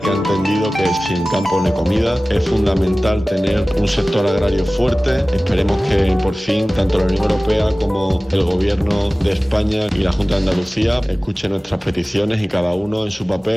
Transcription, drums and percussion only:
0.05 closed hi-hat medium
0.15 closed hi-hat soft
0.25 snare loud
0.25 closed hi-hat medium
0.35 closed hi-hat medium
0.45 closed hi-hat medium
0.55 closed hi-hat medium
0.65 closed hi-hat soft
0.65 open hi-hat medium
0.72 closed hi-hat medium
0.79 closed hi-hat medium
0.85 snare loud
0.85 closed hi-hat medium
0.95 closed hi-hat medium
1.05 closed hi-hat medium
1.15 closed hi-hat medium
1.26 closed hi-hat medium
1.36 closed hi-hat medium
1.66 kick loud
1.66 closed hi-hat medium
1.76 closed hi-hat soft
1.86 closed hi-hat medium
1.96 kick medium
1.96 closed hi-hat medium
2.06 closed hi-hat medium
2.16 closed hi-hat medium
2.26 closed hi-hat medium
2.36 kick medium
2.46 snare loud
2.46 closed hi-hat medium
2.56 closed hi-hat medium
2.66 kick loud
2.66 closed hi-hat medium
2.76 kick loud
2.76 closed hi-hat medium
2.87 closed hi-hat medium
2.97 closed hi-hat medium
3.27 closed hi-hat medium
3.37 closed hi-hat medium
3.47 kick medium
3.47 snare medium
3.47 closed hi-hat medium
3.57 kick medium
3.57 closed hi-hat medium
3.67 closed hi-hat medium
3.77 closed hi-hat medium
3.87 open hi-hat medium
4.08 snare loud
4.08 closed hi-hat medium
4.18 closed hi-hat medium
4.28 closed hi-hat medium
4.38 kick loud
4.38 closed hi-hat medium
4.48 closed hi-hat medium
4.58 closed hi-hat medium
4.88 kick loud
4.88 closed hi-hat medium
4.98 closed hi-hat soft
5.08 closed hi-hat medium
5.18 kick medium
5.18 closed hi-hat medium
5.28 closed hi-hat medium
5.38 closed hi-hat medium
5.48 closed hi-hat medium
5.58 kick medium
5.69 snare loud
5.69 closed hi-hat medium
5.79 closed hi-hat medium
5.89 kick loud
5.89 closed hi-hat medium
5.99 kick loud
5.99 closed hi-hat medium
6.09 closed hi-hat medium
6.19 closed hi-hat medium
6.49 closed hi-hat medium
6.59 closed hi-hat soft
6.69 kick medium
6.69 snare medium
6.69 closed hi-hat medium
6.79 kick medium
6.79 closed hi-hat medium
6.90 closed hi-hat medium
7.00 closed hi-hat medium
7.09 closed hi-hat soft
7.09 open hi-hat medium
7.16 closed hi-hat medium
7.23 closed hi-hat medium
7.30 snare loud
7.30 closed hi-hat medium
7.40 closed hi-hat medium
7.50 closed hi-hat medium
7.60 kick loud
7.60 closed hi-hat medium
7.70 closed hi-hat medium
7.80 closed hi-hat medium
8.10 kick loud
8.10 closed hi-hat medium
8.20 closed hi-hat soft
8.30 closed hi-hat medium
8.40 kick medium
8.40 closed hi-hat medium
8.51 closed hi-hat medium
8.61 closed hi-hat medium
8.70 closed hi-hat medium
8.81 kick medium
8.91 snare loud
8.91 closed hi-hat medium
9.01 closed hi-hat medium
9.11 kick loud
9.11 closed hi-hat medium
9.21 kick loud
9.21 closed hi-hat medium
9.31 closed hi-hat medium
9.41 closed hi-hat medium
9.71 closed hi-hat medium
9.82 closed hi-hat medium
9.91 kick medium
9.91 snare loud
9.91 closed hi-hat medium
10.02 kick medium
10.02 closed hi-hat medium
10.12 closed hi-hat medium
10.22 closed hi-hat medium
10.31 open hi-hat medium
10.52 snare loud
10.52 closed hi-hat medium
10.62 closed hi-hat medium
10.72 closed hi-hat medium
10.82 kick loud
10.82 closed hi-hat medium
10.92 closed hi-hat medium
11.03 closed hi-hat medium

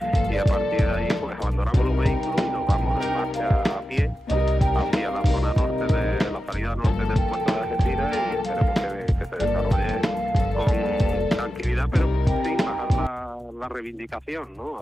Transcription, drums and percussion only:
0.14 kick medium
0.14 closed hi-hat medium
0.46 kick loud
0.46 closed hi-hat medium
0.79 kick medium
0.79 closed hi-hat medium
1.10 snare loud
1.10 closed hi-hat medium
1.42 closed hi-hat medium
1.74 kick loud
1.74 closed hi-hat loud
2.05 kick medium
2.05 closed hi-hat medium
2.23 closed hi-hat medium
2.38 snare loud
2.38 closed hi-hat medium
2.69 kick medium
2.69 closed hi-hat medium
3.03 closed hi-hat loud
3.34 closed hi-hat medium
3.50 kick loud
3.65 snare loud
3.65 snare medium
3.65 closed hi-hat medium
3.97 kick loud
3.97 closed hi-hat medium
4.29 closed hi-hat loud
4.47 closed hi-hat medium
4.61 kick medium
4.61 closed hi-hat medium
4.79 snare soft
4.93 snare loud
4.93 closed hi-hat medium
5.24 kick medium
5.24 open hi-hat medium
5.56 kick loud
5.56 closed hi-hat loud
5.89 kick loud
5.89 closed hi-hat medium
6.20 snare loud
6.20 snare medium
6.20 closed hi-hat medium
6.53 closed hi-hat medium
6.85 kick loud
6.85 closed hi-hat loud
7.16 kick medium
7.16 closed hi-hat medium
7.34 closed hi-hat medium
7.48 snare loud
7.48 closed hi-hat medium
7.79 kick medium
7.79 closed hi-hat medium
8.13 closed hi-hat loud
8.44 closed hi-hat medium
8.61 kick loud
8.76 snare loud
8.76 snare medium
8.76 closed hi-hat medium
9.08 kick loud
9.08 closed hi-hat medium
9.40 closed hi-hat loud
9.71 kick loud
9.71 closed hi-hat medium
9.89 closed hi-hat medium
10.03 snare loud
10.03 closed hi-hat medium
10.35 kick medium
10.35 closed hi-hat medium
10.67 kick loud
10.67 closed hi-hat loud
11.00 kick medium
11.00 closed hi-hat medium
11.31 snare loud
11.31 snare medium
11.31 closed hi-hat medium
11.63 closed hi-hat medium
11.95 kick loud
11.95 closed hi-hat loud
12.27 kick medium
12.27 closed hi-hat medium
12.44 closed hi-hat medium
12.59 snare loud
12.59 closed hi-hat medium
12.90 kick medium
12.90 closed hi-hat medium

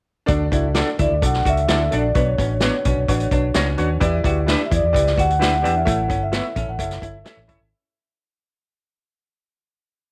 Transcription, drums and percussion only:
0.28 kick loud
0.28 closed hi-hat medium
0.52 kick medium
0.52 closed hi-hat medium
0.75 snare medium
0.75 closed hi-hat medium
0.99 kick medium
0.99 closed hi-hat medium
1.22 kick medium
1.22 closed hi-hat medium
1.33 snare soft
1.45 kick medium
1.45 closed hi-hat medium
1.57 closed hi-hat medium
1.68 snare loud
1.68 closed hi-hat medium
1.92 closed hi-hat medium
2.15 kick loud
2.15 closed hi-hat medium
2.38 kick medium
2.38 closed hi-hat medium
2.60 snare medium
2.60 closed hi-hat medium
2.85 kick medium
2.85 closed hi-hat medium
3.08 kick medium
3.08 closed hi-hat medium
3.20 closed hi-hat soft
3.31 kick medium
3.31 closed hi-hat medium
3.54 snare loud
3.54 closed hi-hat medium
3.78 closed hi-hat medium
4.01 kick loud
4.01 closed hi-hat medium
4.24 kick medium
4.24 closed hi-hat medium
4.48 snare medium
4.48 closed hi-hat medium
4.72 kick medium
4.72 closed hi-hat medium
4.95 kick medium
4.95 closed hi-hat medium
5.06 snare soft
5.18 kick medium
5.18 closed hi-hat medium
5.30 closed hi-hat medium
5.42 snare loud
5.42 closed hi-hat medium
5.65 closed hi-hat medium
5.87 kick loud
5.87 closed hi-hat medium
6.10 kick medium
6.10 closed hi-hat medium
6.33 snare medium
6.33 closed hi-hat medium
6.56 kick medium
6.56 closed hi-hat medium
6.79 kick medium
6.79 closed hi-hat loud
6.91 snare soft
6.91 closed hi-hat soft
7.02 kick medium
7.02 closed hi-hat medium
7.25 snare loud
7.25 closed hi-hat medium
7.49 kick medium
7.49 closed hi-hat medium

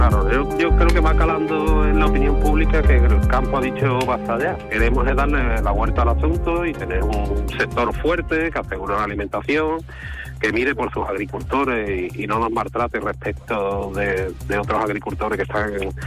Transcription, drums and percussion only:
0.11 kick loud
0.11 shaker soft
0.51 shaker soft
0.89 finger snap medium
0.89 shaker soft
1.67 shaker soft
2.07 shaker soft
2.45 shaker soft
3.23 kick loud
3.23 shaker soft
3.62 shaker soft
3.82 mid tom medium
4.01 finger snap medium
4.01 shaker soft
4.40 shaker soft
4.79 shaker soft
5.18 shaker soft
5.57 shaker medium
6.35 kick loud
6.35 shaker medium
6.74 shaker soft
7.13 finger snap medium
7.13 shaker medium
7.91 shaker medium
8.30 mid tom medium
8.30 shaker soft
8.69 shaker medium
9.08 shaker soft
9.47 kick loud
9.47 shaker medium
9.86 shaker soft
10.05 mid tom medium
10.25 finger snap medium
10.25 shaker medium
10.63 shaker soft

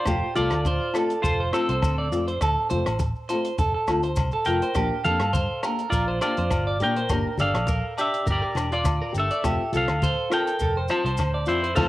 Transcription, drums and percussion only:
0.05 kick medium
0.05 cross-stick medium
0.05 closed hi-hat medium
0.05 muted conga soft
0.05 low agogo medium
0.05 maracas medium
0.35 closed hi-hat soft
0.35 muted conga soft
0.35 high conga medium
0.35 maracas medium
0.50 cross-stick medium
0.50 closed hi-hat soft
0.50 low agogo medium
0.65 kick medium
0.65 closed hi-hat soft
0.65 high conga medium
0.65 maracas medium
0.94 cross-stick medium
0.94 closed hi-hat soft
0.94 low agogo medium
0.94 maracas medium
1.10 closed hi-hat medium
1.10 maracas soft
1.24 kick medium
1.24 closed hi-hat soft
1.24 maracas medium
1.53 cross-stick medium
1.53 closed hi-hat soft
1.53 low agogo medium
1.53 maracas medium
1.69 closed hi-hat soft
1.82 kick medium
1.82 cross-stick medium
1.82 closed hi-hat soft
1.82 high conga medium
1.82 low agogo medium
1.82 maracas loud
2.12 closed hi-hat soft
2.12 muted conga soft
2.12 maracas medium
2.28 closed hi-hat soft
2.41 kick loud
2.41 cross-stick medium
2.41 closed hi-hat medium
2.41 low agogo medium
2.41 maracas loud
2.70 closed hi-hat medium
2.70 muted conga soft
2.70 high conga medium
2.70 low conga medium
2.70 maracas medium
2.86 cross-stick medium
2.86 closed hi-hat medium
2.86 low agogo medium
2.86 maracas soft
2.99 kick medium
2.99 closed hi-hat soft
2.99 high conga medium
2.99 maracas medium
3.15 maracas soft
3.29 closed hi-hat medium
3.29 low agogo medium
3.29 maracas medium
3.44 closed hi-hat medium
3.44 maracas soft
3.58 kick medium
3.58 closed hi-hat soft
3.58 muted conga soft
3.58 low conga medium
3.58 maracas medium
3.87 cross-stick medium
3.87 closed hi-hat soft
3.87 high conga medium
3.87 low agogo medium
3.87 maracas medium
4.03 closed hi-hat soft
4.03 maracas soft
4.16 kick medium
4.16 cross-stick medium
4.16 closed hi-hat soft
4.16 high conga medium
4.16 low agogo medium
4.16 maracas loud
4.32 maracas soft
4.45 closed hi-hat medium
4.45 muted conga soft
4.45 maracas medium
4.62 closed hi-hat soft
4.75 kick medium
4.75 cross-stick medium
4.75 closed hi-hat medium
4.75 low agogo medium
4.75 maracas medium
5.04 closed hi-hat soft
5.04 muted conga soft
5.04 high conga medium
5.04 maracas medium
5.20 cross-stick medium
5.20 closed hi-hat soft
5.20 low agogo medium
5.33 kick medium
5.33 closed hi-hat soft
5.33 high conga medium
5.33 maracas medium
5.63 cross-stick medium
5.63 closed hi-hat soft
5.63 low agogo medium
5.63 maracas medium
5.79 closed hi-hat soft
5.79 maracas soft
5.92 kick medium
5.92 closed hi-hat soft
5.92 maracas medium
6.21 cross-stick medium
6.21 closed hi-hat soft
6.21 low agogo medium
6.21 maracas medium
6.37 closed hi-hat soft
6.50 kick medium
6.50 cross-stick medium
6.50 closed hi-hat soft
6.50 high conga medium
6.50 low agogo medium
6.50 maracas loud
6.80 closed hi-hat soft
6.80 muted conga soft
6.96 closed hi-hat soft
7.09 kick loud
7.09 cross-stick medium
7.09 closed hi-hat medium
7.09 muted conga soft
7.09 low agogo medium
7.09 maracas loud
7.38 closed hi-hat soft
7.38 muted conga soft
7.38 high conga medium
7.38 low conga medium
7.38 maracas medium
7.54 cross-stick medium
7.54 closed hi-hat medium
7.54 low agogo medium
7.67 kick medium
7.67 closed hi-hat soft
7.67 high conga medium
7.67 maracas medium
7.98 closed hi-hat medium
7.98 low agogo medium
7.98 maracas medium
8.14 closed hi-hat medium
8.14 maracas soft
8.26 kick medium
8.26 closed hi-hat soft
8.26 muted conga soft
8.26 low conga medium
8.26 maracas loud
8.55 cross-stick medium
8.55 closed hi-hat soft
8.55 high conga medium
8.55 low agogo medium
8.55 maracas medium
8.72 closed hi-hat soft
8.84 kick medium
8.84 cross-stick medium
8.84 closed hi-hat soft
8.84 high conga medium
8.84 low agogo medium
8.84 maracas loud
9.14 closed hi-hat medium
9.14 muted conga soft
9.14 maracas medium
9.30 closed hi-hat medium
9.44 kick medium
9.44 cross-stick medium
9.44 closed hi-hat medium
9.44 low agogo medium
9.44 maracas loud
9.73 closed hi-hat medium
9.73 muted conga soft
9.73 high conga medium
9.73 maracas medium
9.88 cross-stick medium
9.88 closed hi-hat soft
9.88 low agogo medium
10.02 kick medium
10.02 closed hi-hat soft
10.02 high conga medium
10.02 maracas medium
10.31 cross-stick medium
10.31 closed hi-hat medium
10.31 low agogo medium
10.31 maracas medium
10.47 closed hi-hat soft
10.47 maracas soft
10.59 kick medium
10.59 closed hi-hat soft
10.59 muted conga soft
10.59 maracas loud
10.88 cross-stick medium
10.88 closed hi-hat soft
10.88 low agogo medium
10.88 maracas medium
11.06 closed hi-hat soft
11.17 kick medium
11.17 cross-stick medium
11.17 closed hi-hat soft
11.17 high conga medium
11.17 low agogo medium
11.17 maracas medium
11.46 closed hi-hat medium
11.46 muted conga soft
11.46 maracas medium
11.64 closed hi-hat soft
11.76 kick medium
11.76 snare medium
11.76 high conga loud
11.76 low agogo loud
11.76 maracas loud

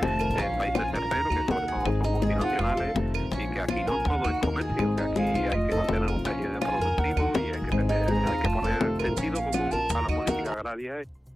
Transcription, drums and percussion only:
0.03 high bongo medium
0.03 low bongo medium
0.20 claves medium
0.38 high bongo medium
0.75 high bongo medium
0.75 claves medium
1.11 high bongo medium
1.30 claves medium
1.48 high bongo medium
1.48 low bongo medium
1.86 high bongo medium
1.86 claves medium
2.04 high bongo soft
2.22 high bongo medium
2.40 high bongo soft
2.59 high bongo medium
2.59 claves medium
2.77 high bongo soft
2.96 high bongo medium
2.96 low bongo medium
3.15 claves medium
3.32 high bongo medium
3.68 high bongo medium
3.68 claves medium
4.05 high bongo medium
4.24 claves medium
4.43 high bongo medium
4.43 low bongo medium
4.79 high bongo medium
4.79 claves medium
4.97 high bongo soft
5.16 high bongo medium
5.34 high bongo soft
5.52 high bongo medium
5.52 claves medium
5.71 high bongo soft
5.89 high bongo medium
5.89 low bongo medium
6.08 claves medium
6.25 high bongo medium
6.61 high bongo medium
6.61 claves medium
6.98 high bongo medium
7.17 claves medium
7.35 high bongo medium
7.35 low bongo medium
7.72 high bongo medium
7.72 claves medium
7.90 high bongo soft
8.08 high bongo medium
8.27 high bongo soft
8.45 high bongo medium
8.45 claves medium
8.63 high bongo soft
8.81 high bongo medium
8.81 low bongo medium
8.99 claves medium
9.17 high bongo medium
9.17 maracas medium
9.35 maracas medium
9.53 high bongo medium
9.53 claves medium
9.53 maracas medium
9.71 maracas soft
9.89 high bongo medium
9.89 maracas medium
10.09 claves medium
10.27 high bongo medium
10.27 low bongo medium
10.27 maracas medium
10.45 maracas soft

